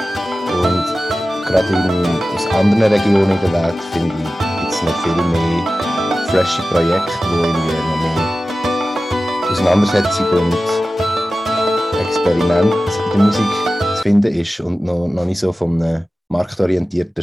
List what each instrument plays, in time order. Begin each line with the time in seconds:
Already playing: tin whistle G6
0.00 twelve-string acoustic guitar G3 B3 D4 G4
0.15 twelve-string acoustic guitar G3 B3 D4 G4, five-string banjo B4, tin whistle B5, bodhran
0.23 twelve-string acoustic guitar B3 D4 G4
0.32 bodhran
0.39 twelve-string acoustic guitar B3 D4 G4
0.46 twelve-string acoustic guitar G3 B3 D4 G4, five-string banjo D5, tin whistle D6, bodhran
0.62 twelve-string acoustic guitar D2 A2 D3 A3 D4 E4, five-string banjo E5, tin whistle E6, bodhran
0.70 twelve-string acoustic guitar D3 A3 D4 E4
0.80 bodhran
0.87 twelve-string acoustic guitar D3 A3 D4 E4
0.95 twelve-string acoustic guitar D3 A3 D4 E4, five-string banjo F#5, tin whistle F#6
1.10 twelve-string acoustic guitar D2 A2 D3 A3 D4 E4, five-string banjo E5, tin whistle E6, bodhran
1.18 twelve-string acoustic guitar D3 A3 D4 E4
1.28 tin whistle D6
1.34 twelve-string acoustic guitar D3 A3 D4 E4
1.42 twelve-string acoustic guitar D3 A3 D4 E4, tin whistle F#6
1.56 twelve-string acoustic guitar D2 A2 D3 A3 D4 E4, five-string banjo G5, tin whistle G6, bodhran
1.65 twelve-string acoustic guitar D3 A3 D4 E4
1.73 five-string banjo F#5, tin whistle F#6, bodhran
1.81 twelve-string acoustic guitar D3 A3 D4 E4
1.89 twelve-string acoustic guitar D3 A3 D4 E4, five-string banjo E5, tin whistle E6, bodhran
2.03 twelve-string acoustic guitar D2 A2 D3 A3 D4 E4, five-string banjo D5, tin whistle D6, bodhran
2.12 twelve-string acoustic guitar D3 A3 D4 E4
2.21 five-string banjo B4, tin whistle B5, bodhran
2.29 twelve-string acoustic guitar D3 A3 D4 E4
2.37 twelve-string acoustic guitar D3 A3 D4 E4, tin whistle A5, bodhran
2.50 twelve-string acoustic guitar E3 G3 C4 G4, five-string banjo G4, tin whistle G5, bodhran
2.60 twelve-string acoustic guitar G3 C4 G4
2.69 bodhran
2.76 twelve-string acoustic guitar G3 C4 G4
2.83 twelve-string acoustic guitar E3 G3 C4 G4
2.97 twelve-string acoustic guitar E3 G3 C4 G4, bodhran
3.07 twelve-string acoustic guitar G3 C4 G4
3.16 bodhran
3.23 twelve-string acoustic guitar G3 C4 G4
3.30 twelve-string acoustic guitar E3 G3 C4 G4, bodhran
3.45 twelve-string acoustic guitar G3 B3 D4 G4, bodhran
3.53 twelve-string acoustic guitar B3 D4 G4
3.64 bodhran
3.69 twelve-string acoustic guitar B3 D4 G4
3.77 twelve-string acoustic guitar G3 B3 D4 G4, bodhran
3.92 twelve-string acoustic guitar G3 B3 D4 G4, bodhran
4.00 twelve-string acoustic guitar B3 D4 G4
4.10 bodhran
4.17 twelve-string acoustic guitar B3 D4 G4
4.25 twelve-string acoustic guitar G3 B3 D4 G4, bodhran
4.40 twelve-string acoustic guitar G2 D3 G3 A3 B3 D4, five-string banjo A4, tin whistle A5, bodhran
4.58 five-string banjo A4, bodhran
4.72 twelve-string acoustic guitar G3 A3 B3 D4, five-string banjo B4, tin whistle B5
4.87 twelve-string acoustic guitar G2 D3 G3 A3 B3 D4, five-string banjo D5, tin whistle D6, bodhran
4.98 five-string banjo D5
5.04 bodhran
5.09 five-string banjo D5
5.18 twelve-string acoustic guitar G3 A3 B3 D4, five-string banjo C#5, tin whistle C#6, bodhran
5.33 twelve-string acoustic guitar G2 D3 G3 A3 B3 D4, five-string banjo B4, tin whistle B5, bodhran
5.43 bodhran
5.66 twelve-string acoustic guitar G3 A3 B3 D4, five-string banjo E5, tin whistle E6, bodhran
5.80 twelve-string acoustic guitar G2 D3 G3 A3 B3, five-string banjo D5, bodhran
5.84 twelve-string acoustic guitar D4, tin whistle D6
5.98 five-string banjo E5, bodhran
6.11 twelve-string acoustic guitar G3 B3, five-string banjo F#5, bodhran
6.16 twelve-string acoustic guitar A3 D4, tin whistle F#6
6.28 twelve-string acoustic guitar E3 G3 B3 G4, five-string banjo E5, tin whistle E6, bodhran
6.46 bodhran
6.59 twelve-string acoustic guitar E3 G3 B3 G4, five-string banjo D5, tin whistle D6
6.75 twelve-string acoustic guitar E3 G3 B3 G4, five-string banjo E5, tin whistle E6, bodhran
6.92 bodhran
7.06 twelve-string acoustic guitar E3 G3 B3 G4, five-string banjo B4, tin whistle B5
7.22 twelve-string acoustic guitar E3 G3 B3 G4, five-string banjo D5, tin whistle D6, bodhran
7.32 five-string banjo D5, bodhran
7.44 five-string banjo D5
7.54 twelve-string acoustic guitar E3 G3 B3 G4, five-string banjo C#5, tin whistle C#6, bodhran
7.68 twelve-string acoustic guitar E3 G3 B3 G4, five-string banjo B4, tin whistle B5, bodhran
7.88 bodhran
8.01 twelve-string acoustic guitar E3 G3 B3 G4
8.16 twelve-string acoustic guitar B3 D4 F#4 B4, five-string banjo A4, tin whistle A5, bodhran
8.35 bodhran
8.46 twelve-string acoustic guitar B3 D4, five-string banjo B4, tin whistle C#6
8.50 twelve-string acoustic guitar F#4 B4, tin whistle B5
8.64 twelve-string acoustic guitar B3 D4 F#4 B4, five-string banjo D5, tin whistle D6, bodhran
8.81 bodhran
8.95 twelve-string acoustic guitar B3 D4 F#4 B4, five-string banjo C#5, tin whistle C#6, bodhran
9.10 twelve-string acoustic guitar B3 D4 F#4 B4, five-string banjo B4, tin whistle B5, bodhran
9.19 bodhran
9.28 five-string banjo D5
9.42 twelve-string acoustic guitar B3 D4 F#4 B4, five-string banjo E5, bodhran
9.47 tin whistle E6
9.57 twelve-string acoustic guitar B3 D4 F#4 B4, five-string banjo D5, tin whistle D6, bodhran
9.74 bodhran
9.88 twelve-string acoustic guitar B3 D4 F#4 B4, five-string banjo F#5, tin whistle F#6, bodhran
10.04 twelve-string acoustic guitar A2 A3 C#4 E4 A4, five-string banjo E5, tin whistle E6, bodhran
10.22 bodhran
10.33 twelve-string acoustic guitar A3, five-string banjo B4 C#5
10.37 twelve-string acoustic guitar C#4 E4 A4, tin whistle B5, bodhran
10.51 twelve-string acoustic guitar A2 A3 C#4 E4 A4, five-string banjo C#5, tin whistle C#6, bodhran
10.69 bodhran
10.82 twelve-string acoustic guitar A3 C#4 E4 A4, bodhran
10.97 twelve-string acoustic guitar A2 A3 C#4 E4 A4, five-string banjo E5, tin whistle E6, bodhran
11.09 bodhran
11.17 five-string banjo D5
11.30 twelve-string acoustic guitar A3 C#4 E4 A4, five-string banjo C#5, tin whistle C#6, bodhran
11.45 twelve-string acoustic guitar A2 A3 C#4 E4 A4, five-string banjo E5, tin whistle E6, bodhran
11.57 five-string banjo E5
11.63 bodhran
11.67 five-string banjo E5
11.77 twelve-string acoustic guitar A3 C#4 E4 A4, five-string banjo B4, bodhran
11.92 twelve-string acoustic guitar G3 B3 D4 A4, five-string banjo A4, tin whistle A5, bodhran
12.05 five-string banjo A4
12.16 five-string banjo A4
12.23 twelve-string acoustic guitar G3 B3 D4 A4, five-string banjo B4, tin whistle B5
12.39 twelve-string acoustic guitar G3 B3 D4 A4, five-string banjo D5, tin whistle D6, bodhran
12.50 tin whistle E6
12.56 bodhran
12.62 five-string banjo D5, tin whistle D6
12.71 twelve-string acoustic guitar G3 B3 D4 A4, five-string banjo C#5, tin whistle C#6, bodhran
12.86 twelve-string acoustic guitar G3 B3 D4 A4, five-string banjo B4, tin whistle B5, bodhran
12.95 bodhran
12.99 five-string banjo B4
13.11 five-string banjo B4
13.17 twelve-string acoustic guitar G3 B3 D4 A4, five-string banjo E5, tin whistle E6, bodhran
13.33 twelve-string acoustic guitar G3 B3 D4 A4, five-string banjo D5, tin whistle D6, bodhran
13.51 bodhran
13.64 twelve-string acoustic guitar G3 B3 D4 A4, five-string banjo F#5, tin whistle F#6, bodhran
13.79 twelve-string acoustic guitar E3 G3 B3 G4, five-string banjo E5, tin whistle E6, bodhran
13.99 bodhran